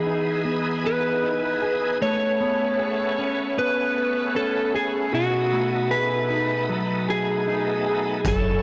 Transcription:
0.00 1.98 E3 medium
0.00 2.01 E3 medium
0.00 0.44 B3 medium
0.00 1.98 B3 medium
0.00 1.98 D#4 medium
0.00 0.42 G#4 medium
0.00 0.84 G#4 medium
0.00 1.98 G#4 medium
0.06 1.22 D#4 medium
0.45 2.40 B3 medium
0.84 1.62 G#4 medium
0.84 1.98 B4 medium
1.23 2.09 D#4 medium
1.62 2.79 G#4 medium
2.01 5.16 A3 medium
2.01 8.21 A3 medium
2.01 5.10 B3 medium
2.01 5.10 C#4 medium
2.01 3.58 C#5 medium
2.40 3.57 B3 medium
2.79 4.74 G#4 medium
3.18 4.34 C#4 medium
3.57 5.52 B3 medium
3.57 4.36 B4 medium
4.35 6.30 C#4 medium
4.35 4.75 A4 medium
4.74 5.55 G#4 medium
4.74 5.14 G#4 medium
5.12 8.25 B2 medium
5.12 8.21 B3 medium
5.12 8.21 D#4 medium
5.12 5.94 F#4 medium
5.52 8.62 A3 soft
5.91 7.07 G#4 medium
5.91 6.65 B4 medium
6.30 7.46 D#4 medium
6.69 8.62 F#3 medium
7.08 7.85 G#4 medium
7.08 8.28 G#4 medium
7.47 8.33 D#4 soft
7.86 8.33 G#4 medium
8.25 8.59 F#1 medium
8.25 8.62 F#2 medium
8.25 8.62 F#3 medium
8.25 8.62 C#4 medium
8.25 8.62 E4 medium
8.25 8.62 A4 medium
8.25 kick medium
8.25 closed hi-hat medium

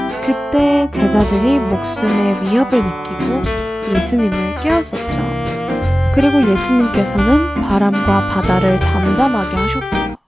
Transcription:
0.00 0.54 A1 medium
0.08 0.62 A3 medium
0.08 0.62 C4 medium
0.08 snare medium
0.22 snare medium
0.22 hi-hat pedal soft
0.59 1.67 D2 medium
0.59 0.83 D4 medium
0.59 0.83 F#4 medium
0.59 brush sweep soft
0.59 kick soft
0.94 1.17 D3 medium
0.94 1.17 F#3 medium
0.94 1.17 C4 medium
0.94 1.23 C4 medium
0.94 1.17 E4 medium
0.99 1.24 E4 medium
1.20 1.72 F#3 medium
1.20 1.74 A3 medium
1.20 kick medium
1.20 ride medium
1.33 hi-hat pedal medium
1.70 2.78 G1 medium
1.70 1.95 B3 medium
1.70 1.95 E4 medium
1.70 brush sweep soft
1.70 kick soft
1.96 2.48 B3 medium
1.96 2.48 D4 medium
2.07 2.29 G3 soft
2.07 2.29 B3 medium
2.07 2.30 F4 medium
2.07 2.30 A4 medium
2.07 snare medium
2.07 hi-hat pedal medium
2.32 snare soft
2.44 2.70 G3 medium
2.44 2.70 B3 medium
2.44 snare medium
2.44 hi-hat pedal medium
2.69 3.54 D3 medium
2.69 3.41 F#3 medium
2.69 snare soft
2.82 3.53 D2 medium
2.82 brush sweep soft
2.82 kick soft
3.19 3.41 D3 medium
3.19 3.41 F#3 medium
3.19 3.41 C4 medium
3.19 3.42 E4 medium
3.19 snare medium
3.19 hi-hat pedal medium
3.43 3.92 A3 medium
3.43 kick medium
3.43 ride medium
3.56 3.92 A1 medium
3.56 hi-hat pedal soft
3.81 snare soft
3.94 4.31 D2 medium
3.94 4.16 G3 medium
3.94 4.17 B3 medium
3.94 4.06 E4 medium
3.94 4.17 F4 medium
3.94 4.17 A4 medium
3.94 brush sweep soft
3.94 kick soft
3.94 snare soft
4.18 4.31 D4 medium
4.31 4.68 D#2 medium
4.31 4.58 D4 medium
4.31 kick soft
4.31 snare medium
4.31 hi-hat pedal soft
4.56 4.69 B3 medium
4.56 snare soft
4.69 5.06 D2 medium
4.69 4.80 A3 medium
4.69 kick soft
4.69 snare medium
4.69 hi-hat pedal medium
4.93 5.70 A#3 medium
4.93 snare medium
4.93 ride medium
5.06 5.43 C2 medium
5.06 5.64 E3 soft
5.06 5.65 A#3 medium
5.06 5.65 D4 medium
5.06 brush sweep soft
5.45 5.81 A#1 medium
5.45 kick soft
5.45 snare medium
5.45 hi-hat pedal soft
5.68 5.80 E3 medium
5.68 5.81 A#3 medium
5.68 6.20 C4 medium
5.68 5.81 D4 medium
5.68 snare soft
5.82 6.18 F1 medium
5.82 kick soft
5.82 snare soft
6.06 kick medium
6.19 6.55 G1 medium
6.19 6.45 G4 loud
6.19 brush sweep soft
6.19 kick soft
6.19 snare soft
6.42 6.90 G3 medium
6.42 6.91 B3 medium
6.42 6.91 F4 medium
6.42 6.54 F4 medium
6.42 6.92 A4 medium
6.55 6.93 A1 medium
6.55 6.82 F4 loud
6.55 kick soft
6.55 snare medium
6.55 hi-hat pedal medium
6.80 6.96 D4 medium
6.80 snare soft
6.93 7.30 B1 medium
6.93 7.15 G3 medium
6.93 7.16 B3 medium
6.93 7.18 C4 medium
6.93 7.16 F4 medium
6.93 7.16 A4 medium
6.93 kick soft
6.93 snare medium
6.93 hi-hat pedal medium
7.17 7.60 D4 medium
7.17 kick medium
7.17 ride medium
7.31 7.67 D2 medium
7.31 brush sweep soft
7.56 8.03 D3 medium
7.56 8.04 A3 medium
7.56 8.04 C4 medium
7.56 8.04 F4 medium
7.69 8.05 A2 medium
7.69 kick soft
7.69 snare medium
7.69 hi-hat pedal soft
7.93 8.46 D4 loud
7.93 snare soft
8.05 8.42 G2 medium
8.05 8.28 G3 soft
8.05 8.29 B3 soft
8.05 8.29 F4 medium
8.05 8.29 A4 medium
8.05 snare soft
8.19 mid tom medium
8.32 mid tom medium
8.43 8.79 C2 medium
8.43 9.00 E3 medium
8.43 9.00 A#3 medium
8.43 9.01 D4 medium
8.43 8.70 A4 medium
8.43 brush sweep soft
8.43 kick medium
8.43 snare soft
8.43 crash medium
8.68 8.80 G4 medium
8.80 9.17 E2 medium
8.80 9.06 G4 medium
8.80 kick soft
8.80 snare medium
8.80 hi-hat pedal medium
9.04 9.17 E3 medium
9.04 9.17 A#3 medium
9.04 9.55 D4 loud
9.04 9.17 D4 medium
9.04 snare soft
9.17 9.54 D2 medium
9.17 kick soft
9.17 snare medium
9.17 hi-hat pedal medium
9.41 snare soft
9.54 9.77 C2 medium
9.54 9.78 A4 medium
9.54 brush sweep soft
9.54 kick soft
9.54 snare soft
9.80 9.92 G4 medium
9.80 muted upright bass stroke soft
9.91 10.15 A#1 medium
9.91 10.14 G3 medium
9.91 10.14 A#3 medium
9.91 10.03 D#4 medium
9.91 10.15 D#4 medium
9.91 10.05 G4 medium
9.91 kick soft
9.91 snare medium
9.91 hi-hat pedal medium

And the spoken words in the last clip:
그때 제자들이 목숨의 위협을 느끼고 예수님을 깨웠었죠. 그리고 예수님께서는 바람과 바다를 잠잠하게 하셨고요.